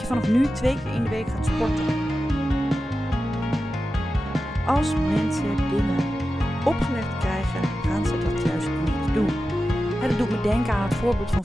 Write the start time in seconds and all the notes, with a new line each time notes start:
Already playing: G#2 D#3 F#3 C4 D#4 G#4 C5
0.04 closed hi-hat
0.12 G#1 F#3 C4 D#4 C5
0.24 D#4 C5, snare, closed hi-hat
0.43 C2 D#3 F#3 A#3 C4 D#4 F#4, closed hi-hat
0.65 C2 D#4 A#4, kick, snare
0.76 snare
0.85 G#1 D#3 F#3 C4 D#4 G#4
0.97 high tom
1.06 D#3 F#3 C4 D#4 F#4, mid tom
1.27 floor tom
1.37 F#3 C4 D#4, floor tom
1.47 A#1 A#2 F3 G#3 C#4 D#4 G#4 A#4 D#5 F5 G#5 C#6, kick, crash
1.68 A#1, kick, ride
1.78 F3 G#3 C#4 A#4
1.88 A#1 C#4 A#4, snare, ride
1.99 F3 G#3 C#4
2.09 C#2 G#3 F4, ride
2.28 D#2 A#2 F3 G#3 C#4 G#4 C#5, kick, ride
2.50 C#2 A#3 F#4, kick, ride
2.60 A#2 F3 G#3 C#4
2.71 G#3 F4, snare, ride
2.81 F3 G#3 C#4
2.90 G#1 C4 C5, ride
3.11 A#1 A#2 F3 G#3 A#3 C#4 G#4 A#4, kick, ride
3.32 A#1 A#3 A#4, ride
3.41 F3 G#3 C#4 A#4
3.53 G#1 C#4 A#4, snare, ride
3.62 F3 G#3 C#4
3.73 G#1 G#3 F4, ride
3.94 F2 A#2 F3 G#3 C#4 G#4, kick, ride
4.14 C#2 A#3 F#4, kick, ride
4.25 A#2 F3 G#3 C#4
4.35 G#3 F4, snare, ride
4.47 F3 G#3 C#4
4.55 F1, kick, ride
4.76 F#1 F#2 C#3 F3 A#3 C#4 D#4 G#4 A#4 D#5 A#5, kick, ride
4.96 F#1, kick, ride
5.07 F3 A#3 C#4 A#4
5.16 F#1 C#4 A#4, snare, ride
5.27 F3 A#3 C#4
5.37 A#1 G#3 C#4 F4 C#5, ride
5.57 C2 C#3 F3 A#3 C#4 G#4, kick, ride
5.78 A#1 A#3 F#4, kick, ride
5.88 F#2 C#3 F3 A#3 C#4
5.99 A#3 F4, snare, ride
6.09 F3 A#3 C#4
6.20 F1, ride
6.40 F#1 F#2 C#3 F3 A#3 C#4 G#4 A#4, kick, ride
6.60 F#1 A#3 A#4, ride
6.71 F3 A#3 C#4 A#4
6.81 F1 C#4 A#4, snare, ride
6.92 F3 A#3 C#4
7.01 F1 G#3 F4, ride
7.22 C#2 C#3 F3 A#3 C#4 G#4, kick, ride
7.26 C#4
7.43 A#1 A#3 F#4, kick, ride
7.54 F#2 C#3 F3 A#3 C#4
7.63 A#3 F4, snare, ride
7.74 F3 A#3 C#4
7.84 G#1 D#4 D#5, kick, ride
8.04 A#1 A#2 F3 G#3 C#4 F4 G#4 A#4 F5 G#5, kick, ride
8.25 A#1, kick, ride
8.35 F3 G#3 C#4 A#4
8.45 A#1 C#4 D#4 A#4 D#5, snare, ride
8.56 F3 G#3 C#4
8.66 C#2 G#3 F4, ride
8.86 D#2 A#2 F3 G#3 C#4 G#4 C#5, kick, ride
9.08 C#2 A#3 F#4, kick, ride
9.16 A#2 F3 G#3 C#4 D#4
9.20 D#5
9.29 G#3 F4, snare, ride
9.36 F3 G#3 C#4
9.48 G#1 F4 F5, ride
9.67 A#1 A#2 F3 G#3 C#4 G#4, kick, ride
9.72 F4 F5
9.89 A#1 G#4 G#5, ride
9.99 F3 G#3 C#4 A#4
10.10 A#1 C#4 A#4, snare, ride
10.20 F3 G#3 C#4
10.30 A#1 G#3 F4, ride
10.50 A#2 F3 G#3 C#4 G#4, kick, ride
10.71 A#1 A#3 F#4, kick, ride
10.81 A#2 F3 G#3 C#4
10.92 G#3 F4, snare, ride
11.02 F3 G#3 C#4
11.12 F1, kick, ride
11.32 F#1 F#2 C#3 F#3 A#3 C#4 F4 G#4 A#4 F5 A#5 C#6, kick, ride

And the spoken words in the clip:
dat je vanaf nu twee keer in de week gaat sporten. Als mensen dingen opgelegd krijgen, gaan ze dat juist niet doen. Dat doet me denken aan het voorbeeld van